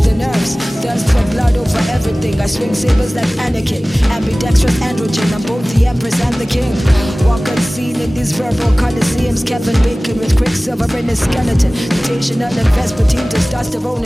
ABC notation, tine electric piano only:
X:1
M:4/4
L:1/16
Q:"Swing 16ths" 1/4=105
K:Gdor
V:1 name="Tine electric piano"
z8 z3 e d B2 z | z16 | z16 | z16 |
z16 | z8 z3 e d c2 A |]
V:2 name="Tine electric piano"
[F,B,DG]2 [F,B,DG]6 z6 [F,A,DG]2- | [F,A,DG]2 [F,A,DE]6 z6 [F,A,DE]2 | [E,B,CG]2 [E,B,CG]6 z6 [E,B,CG]2 | [D,A,C^F]2 [D,A,CF]6 z6 [D,A,CF]2 |
[F,B,DG]2 [F,B,DB]6 z6 [F,A,DG]2- | [F,A,DG]2 [F,A,DF]6 z8 |]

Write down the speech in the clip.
the nerves. Thirst for blood over everything. I swing sabers like Anakin. Ambidextrous androgen. I'm both the empress and the king. Walk unseen in these verbal coliseums. Kevin Bacon with quicksilver in his skeleton. Mutational and vespertine, to testosterone